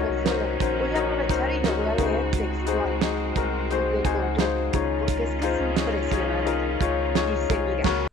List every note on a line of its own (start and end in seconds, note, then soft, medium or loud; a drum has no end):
0.00 1.96 D#3 medium
0.00 0.57 C#4 medium
0.00 1.96 C#4 medium
0.00 0.25 D#4 medium
0.00 0.26 F#4 medium
0.00 4.70 F#4 medium
0.00 0.27 A#4 medium
0.00 0.96 C#5 loud
0.09 0.57 C2 medium
0.25 0.51 D#4 medium
0.25 0.51 F#4 medium
0.25 0.52 A#4 medium
0.25 0.52 C5 medium
0.25 snare medium
0.25 closed hi-hat medium
0.60 1.31 A#1 medium
0.60 0.86 D#4 medium
0.60 0.86 F#4 medium
0.60 0.86 A#4 medium
0.60 0.87 C5 medium
0.60 kick medium
0.60 closed hi-hat medium
0.94 1.20 D#4 medium
0.94 1.20 F#4 medium
0.94 1.21 A#4 medium
0.94 1.21 C#5 medium
0.94 closed hi-hat medium
1.29 1.94 C#2 medium
1.29 1.55 D#4 medium
1.29 1.55 F#4 medium
1.29 1.55 A#4 medium
1.29 1.55 C5 medium
1.29 kick medium
1.29 closed hi-hat medium
1.64 1.89 D#4 medium
1.64 1.90 F#4 medium
1.64 1.90 A#4 medium
1.64 1.90 C#5 medium
1.64 snare medium
1.64 closed hi-hat medium
1.98 2.80 C#2 medium
1.98 2.98 C#3 medium
1.98 4.72 G#3 medium
1.98 4.72 C4 medium
1.98 2.53 D#4 medium
1.98 2.53 F#4 medium
1.98 2.54 G#4 medium
1.98 2.05 B4 medium
1.98 kick medium
1.98 closed hi-hat medium
2.06 2.57 C5 medium
2.33 kick loud
2.33 closed hi-hat medium
2.66 2.92 D#4 medium
2.66 2.92 F#4 medium
2.66 2.93 G#4 medium
2.66 2.93 C5 medium
2.66 closed hi-hat medium
2.84 3.32 C#2 medium
3.01 3.27 D#4 medium
3.01 3.27 F#4 medium
3.01 3.27 G#4 medium
3.01 3.28 D#5 medium
3.01 snare loud
3.01 closed hi-hat medium
3.36 4.01 C2 medium
3.36 3.61 D#4 medium
3.36 3.62 F#4 medium
3.36 3.62 G#4 medium
3.36 3.62 A#4 medium
3.36 kick medium
3.36 closed hi-hat medium
3.71 3.96 D#4 medium
3.71 3.96 F#4 medium
3.71 3.97 G#4 medium
3.71 3.97 C5 medium
3.71 closed hi-hat medium
4.04 4.70 C#2 loud
4.04 4.30 D#4 medium
4.04 4.30 F#4 medium
4.04 4.31 G#4 medium
4.04 4.31 C5 medium
4.04 4.21 G#5 medium
4.04 kick medium
4.04 closed hi-hat medium
4.22 4.38 F#5 medium
4.38 4.64 D#4 medium
4.38 4.65 F#4 medium
4.38 4.65 G#4 medium
4.38 4.65 C5 medium
4.38 5.04 F5 medium
4.38 snare medium
4.38 closed hi-hat medium
4.73 5.56 C#2 medium
4.73 5.73 C#3 medium
4.73 7.81 D#3 medium
4.73 7.81 C#4 medium
4.73 5.29 D#4 medium
4.73 5.29 F4 medium
4.73 7.81 F4 medium
4.73 5.29 G#4 medium
4.73 5.29 C#5 medium
4.73 kick medium
4.73 closed hi-hat medium
5.08 kick loud
5.08 closed hi-hat medium
5.42 5.68 D#4 medium
5.42 5.68 F4 medium
5.42 5.68 G#4 medium
5.42 5.69 C5 medium
5.42 closed hi-hat medium
5.60 6.08 C#2 medium
5.76 6.02 D#4 medium
5.76 6.03 F4 medium
5.76 6.03 G#4 medium
5.76 6.03 C#5 medium
5.76 snare loud
5.76 closed hi-hat medium
6.11 6.77 C2 medium
6.11 6.37 D#4 medium
6.11 6.37 F4 medium
6.11 6.37 G#4 medium
6.11 6.38 C#5 medium
6.11 kick medium
6.11 closed hi-hat medium
6.45 6.71 D#4 medium
6.45 6.71 F4 medium
6.45 6.72 G#4 medium
6.45 6.72 A#4 medium
6.45 closed hi-hat medium
6.80 7.46 C#2 loud
6.80 7.06 D#4 medium
6.80 7.06 F4 medium
6.80 7.06 G#4 medium
6.80 7.07 C#5 medium
6.80 kick medium
6.80 closed hi-hat medium
7.15 7.40 D#4 medium
7.15 7.41 F4 medium
7.15 7.41 G#4 medium
7.15 7.41 C#5 medium
7.15 snare medium
7.15 closed hi-hat medium
7.49 7.82 C2 medium
7.49 7.75 D#4 medium
7.49 7.75 F4 medium
7.49 7.76 G#4 medium
7.49 7.76 C#5 medium
7.49 kick medium
7.49 closed hi-hat medium
7.84 8.08 C#2 medium
7.84 8.08 C#3 loud
7.84 8.08 C#3 medium
7.84 8.08 A#3 medium
7.84 8.07 C#4 loud
7.84 8.08 F#4 medium
7.84 8.08 A#4 medium
7.84 8.08 C#5 medium
7.84 kick loud
7.84 snare loud
7.84 crash medium